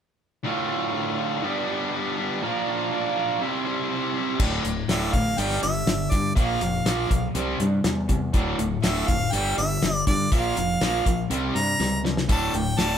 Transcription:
0.43 D2 A2 D3 A3 F4
0.68 D3 A3 F4
0.92 D2 A2 D3 A3 F4
1.18 D3 A3 F4
1.42 G2 D3 G3 B3 D4 G4
1.67 G2 D3 G3 B3 D4 G4
1.92 G3 B3 D4 G4
2.16 G3 B3 D4 G4
2.41 A#2 F3 A#3 D4 F4 A#4
2.66 A#3 D4 F4 A#4
2.90 A#2 F3 A#3 D4 F4 A#4
3.16 A#3 D4 F4 A#4
3.40 C3 G3 C4 E4 G4 C5
3.65 C3 G3 C4 E4 G4 C5
3.90 C4 E4 G4 C5
4.14 C4 E4 G4 C5
4.39 D1 D2 A2 D3, kick, crash
4.64 D1 D2 A2, closed hi-hat
4.89 D1 D2 A2 D3 E5, snare, closed hi-hat
5.13 A1 D2 A2 F5, kick, closed hi-hat
5.38 G1 G2 D3 G3 G5, closed hi-hat
5.50 snare
5.62 G1 G2 D3 E5, closed hi-hat
5.87 G1 G2 D3, snare, closed hi-hat
6.11 G2 D3 D5, kick, closed hi-hat
6.35 A#1 A#2 F3 A#3 F5, kick, closed hi-hat
6.61 F1 A#2 F3, closed hi-hat
6.85 A#1 A#2 F3 A#3, snare, closed hi-hat
7.10 B1 A#2 F3, kick, closed hi-hat
7.35 C2 C3 G3 C4, closed hi-hat
7.60 G2 C3 G3, closed hi-hat
7.84 E2 C3 G3, snare, closed hi-hat
8.09 C3 G3, kick, closed hi-hat
8.33 D1 D2 A2 D3, kick, closed hi-hat
8.58 D1 D2 A2, closed hi-hat
8.82 D1 D2 A2 D3 E5, snare, closed hi-hat
9.07 F1 D2 A2 F5, kick, closed hi-hat
9.32 G1 G2 D3 G3 G5, closed hi-hat
9.57 G1 G2 D3 E5, closed hi-hat
9.82 G1 G2 D3, snare, closed hi-hat
10.07 G2 D3 D5, kick, closed hi-hat
10.32 A#1 A#2 F3 A#3 F5, kick, closed hi-hat
10.56 F1 A#2 F3, closed hi-hat
10.81 A#1 A#2 F3 A#3, snare, closed hi-hat
11.06 A#1 A#2 F3, kick, closed hi-hat
11.30 C2 C3 G3 C4, closed hi-hat
11.55 G2 C3 G3 A#5, closed hi-hat
11.80 C#2 C3 G3, snare
12.04 C3 G3, snare
12.17 snare
12.29 D1 D2 A2 D3 A5, kick, closed hi-hat, splash
12.53 D1 D2 A2, closed hi-hat
12.57 G5
12.77 D1 D2 A2 D3 A5, snare, closed hi-hat

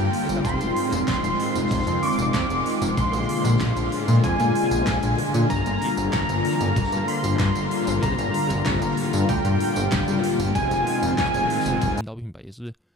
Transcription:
Already playing: D3 G3 A#3 F4 G5
0.13 open hi-hat
0.29 G1, closed hi-hat, tambourine
0.44 F1 D#3 G#3 C4 C6, kick, closed hi-hat, tambourine
0.60 F1, closed hi-hat, tambourine
0.76 open hi-hat
0.92 F1, closed hi-hat, tambourine
1.08 F1 C6, kick, snare, clap, closed hi-hat, tambourine
1.24 F1, closed hi-hat, tambourine
1.40 open hi-hat
1.55 F1, closed hi-hat, tambourine
1.71 F1, kick, closed hi-hat, tambourine
1.87 F2, closed hi-hat, tambourine
2.03 D6, open hi-hat
2.18 F1, closed hi-hat, tambourine
2.34 F2, kick, snare, clap, closed hi-hat, tambourine
2.50 F1, closed hi-hat, tambourine
2.66 open hi-hat
2.82 F1, closed hi-hat, tambourine
2.97 A#1 D3 A#3 F4 C6, kick, closed hi-hat, tambourine
3.13 A#1, closed hi-hat, tambourine
3.29 open hi-hat
3.45 A#1, snare, closed hi-hat, tambourine
3.61 A#1, kick, snare, clap, closed hi-hat, tambourine
3.76 A#1, closed hi-hat, tambourine
3.92 open hi-hat
4.08 A#2, closed hi-hat, tambourine
4.24 F2 G#5, kick, closed hi-hat, tambourine
4.40 A#2, closed hi-hat, tambourine
4.55 open hi-hat
4.71 A#1, closed hi-hat, tambourine
4.87 A#1, kick, snare, clap, closed hi-hat, tambourine
5.03 A#1, closed hi-hat, tambourine
5.18 open hi-hat
5.34 A#2, closed hi-hat, tambourine
5.50 G1 G3 F4 A#5, kick, closed hi-hat, tambourine
5.66 G1, closed hi-hat, tambourine
5.82 open hi-hat
5.97 G1, closed hi-hat, tambourine
6.13 G1 A#5, kick, snare, clap, closed hi-hat, tambourine
6.29 G1, closed hi-hat, tambourine
6.45 open hi-hat
6.61 G1, closed hi-hat, tambourine
6.76 G1, kick, closed hi-hat, tambourine
6.92 G2, closed hi-hat, tambourine
7.08 C6, open hi-hat
7.24 G1, closed hi-hat, tambourine
7.40 G2, kick, snare, clap, closed hi-hat, tambourine
7.55 G1, closed hi-hat, tambourine
7.71 open hi-hat
7.87 G1, closed hi-hat, tambourine
8.02 G1 A#5, kick, closed hi-hat, tambourine
8.18 G1, closed hi-hat, tambourine
8.34 open hi-hat
8.50 G1, snare, closed hi-hat, tambourine
8.66 G1, kick, snare, clap, closed hi-hat, tambourine
8.82 G1, closed hi-hat, tambourine
8.97 open hi-hat
9.13 G2, closed hi-hat, tambourine
9.29 D2 G5, kick, closed hi-hat, tambourine
9.45 G2, closed hi-hat, tambourine
9.60 open hi-hat
9.76 G1, closed hi-hat, tambourine
9.92 G1, kick, snare, clap, closed hi-hat, tambourine
10.08 G2, closed hi-hat, tambourine
10.24 open hi-hat
10.39 G1, closed hi-hat, tambourine
10.55 F1 D#3 G#3 C4 G#5, kick, closed hi-hat, tambourine
10.71 F1, closed hi-hat, tambourine
10.87 open hi-hat
11.02 F1, closed hi-hat, tambourine
11.18 F1 G#5, kick, snare, clap, closed hi-hat, tambourine
11.34 F1, closed hi-hat, tambourine
11.50 open hi-hat
11.66 F1, closed hi-hat, tambourine
11.82 F1, kick, closed hi-hat, tambourine
11.97 F2, closed hi-hat, tambourine

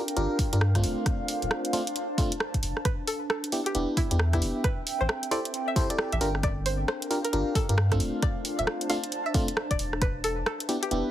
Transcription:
Already playing: D4 A#4 F5 G5
0.08 closed hi-hat
0.17 G1 D4 F4 G4 A#4, closed hi-hat
0.39 kick, open hi-hat
0.53 G2 D4 F4 G4 A#4, closed hi-hat
0.61 cross-stick
0.75 A3 C4 D4 F4, kick, cross-stick, closed hi-hat
0.84 D1, open hi-hat
0.90 C5
1.06 kick, cross-stick, closed hi-hat
1.28 open hi-hat
1.42 D1, closed hi-hat
1.51 A5, cross-stick
1.65 closed hi-hat
1.73 A3 C4 D4 F4, open hi-hat
1.87 closed hi-hat
1.96 closed hi-hat
2.18 A3 C4 D4 F4, kick, open hi-hat
2.32 closed hi-hat
2.40 cross-stick
2.54 kick, closed hi-hat
2.63 F1, open hi-hat
2.77 cross-stick
2.85 B4, kick, cross-stick, closed hi-hat
3.04 A4 B4, open hi-hat
3.28 A4 G5, cross-stick
3.44 E5, closed hi-hat
3.52 B3 D4 E4 G4, open hi-hat
3.66 G4, closed hi-hat
3.75 E1 B3 D4 E4 G4, closed hi-hat
3.97 E4, kick, open hi-hat
4.11 E2 B3 D4 E4 G4, closed hi-hat
4.19 cross-stick
4.33 B3 D4 E4 G4, kick, cross-stick, closed hi-hat
4.42 E1, open hi-hat
4.64 C4 B4, kick, cross-stick, closed hi-hat
4.87 open hi-hat
5.01 A1 A4 C5
5.09 cross-stick
5.23 closed hi-hat
5.31 E4 G4 A4 C5 D5, open hi-hat
5.45 closed hi-hat
5.54 closed hi-hat
5.68 E5
5.76 E4 G4 A4 C5, kick, open hi-hat
5.90 E4 G4 A4 D5, closed hi-hat
5.99 cross-stick
6.12 A1 E5, closed hi-hat
6.21 G1 D4 F4 G4 A#4, open hi-hat
6.34 A#4 F5, cross-stick
6.43 D5, kick, cross-stick, closed hi-hat
6.66 C5, open hi-hat
6.88 C5, cross-stick
7.02 closed hi-hat
7.10 D4 F4 G4 A#4, open hi-hat
7.24 A#4, closed hi-hat
7.33 G1 D4 F4 G4 A#4, closed hi-hat
7.55 A4, kick, open hi-hat
7.69 G2 D4 F4 G4 A#4, closed hi-hat
7.78 cross-stick
7.92 A3 C4 D4 F4 A4, kick, cross-stick, closed hi-hat
8.00 D1, open hi-hat
8.22 C5 D5 A5, kick, cross-stick, closed hi-hat
8.45 open hi-hat
8.59 D1 E5, closed hi-hat
8.67 cross-stick
8.81 closed hi-hat
8.90 A3 C4 D4 F4 F5, open hi-hat
9.04 closed hi-hat
9.12 closed hi-hat
9.26 E5
9.34 A3 C4 D4 F4, kick, open hi-hat
9.48 closed hi-hat
9.57 cross-stick
9.71 D1 D5, kick, closed hi-hat
9.79 E1, open hi-hat
9.93 cross-stick
10.02 B4, kick, cross-stick, closed hi-hat
10.23 A4 B4, open hi-hat
10.36 E5
10.45 A4 G5, cross-stick
10.60 closed hi-hat
10.69 B3 D4 E4 G4, open hi-hat
10.83 G4, closed hi-hat
10.91 E1 B3 D4 E4 G4, closed hi-hat

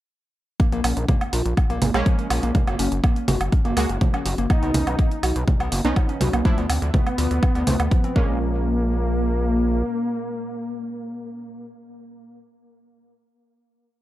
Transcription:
0.60 A#3, kick, closed hi-hat
0.72 A#1 A#3, closed hi-hat
0.84 A#1 C#4, open hi-hat, low woodblock
0.97 A#1, closed hi-hat
1.09 A#3, kick, closed hi-hat, low conga
1.21 closed hi-hat, low woodblock
1.33 A#1 F4, open hi-hat
1.46 A#1, closed hi-hat
1.57 kick, closed hi-hat, low woodblock
1.70 A#1 A#3, closed hi-hat
1.82 G#1 A#3, open hi-hat, low conga
1.94 A#1 G#3 A#3 C#4, closed hi-hat, low woodblock
2.06 F3, kick, closed hi-hat
2.19 C#4, closed hi-hat
2.30 A#1 F4, open hi-hat, low woodblock
2.43 A#1 A#3, closed hi-hat
2.55 A#3, kick, closed hi-hat, low conga
2.67 F#1 A#3, closed hi-hat, low woodblock
2.79 F#1 C#4, open hi-hat
2.92 F#1, closed hi-hat
3.04 A#3, kick, closed hi-hat, low woodblock
3.16 closed hi-hat
3.28 F#1 F#4, open hi-hat, low conga
3.41 F#1, closed hi-hat, low woodblock
3.52 kick, closed hi-hat
3.65 F#1 A#3, closed hi-hat
3.77 C#2 G#3 A#3 F#4, open hi-hat, low woodblock
3.89 F#1, closed hi-hat
4.01 F3, kick, closed hi-hat, low conga
4.14 C#4, closed hi-hat, low woodblock
4.26 F#1 F#4, open hi-hat
4.38 F#1 A#3, closed hi-hat
4.50 A#3 D#4, kick, closed hi-hat, low woodblock
4.63 B1 B3, closed hi-hat
4.74 B1 C#4, open hi-hat, low conga
4.87 B1, closed hi-hat, low woodblock
4.99 A#3, kick, closed hi-hat
5.11 closed hi-hat
5.23 B1 F#4, open hi-hat, low woodblock
5.36 B1, closed hi-hat
5.48 kick, closed hi-hat, low conga
5.60 B1 B3, closed hi-hat, low woodblock
5.72 F#1 A#3, open hi-hat
5.85 B1 B3 C#4 D#4, closed hi-hat
5.96 F3, kick, closed hi-hat, low woodblock
6.09 C#4, closed hi-hat
6.21 B1 F#4, open hi-hat, low conga
6.33 B1 A#3, closed hi-hat, low woodblock
6.45 F3 A3 D4 E4, kick, closed hi-hat
6.58 D2 B3, closed hi-hat
6.69 D2 C4, open hi-hat, low woodblock
6.82 D2, closed hi-hat
6.94 A3 B3, kick, closed hi-hat, low conga
7.07 closed hi-hat, low woodblock
7.18 D2 F4, open hi-hat
7.31 D2, closed hi-hat
7.43 kick, closed hi-hat, low woodblock
7.55 D2 B3, closed hi-hat
7.67 C2 A3, open hi-hat, low conga
7.80 D2, closed hi-hat, low woodblock
7.91 F3, kick, closed hi-hat
8.04 C4, closed hi-hat
8.16 A#1 G#3 A#3 C#4, kick

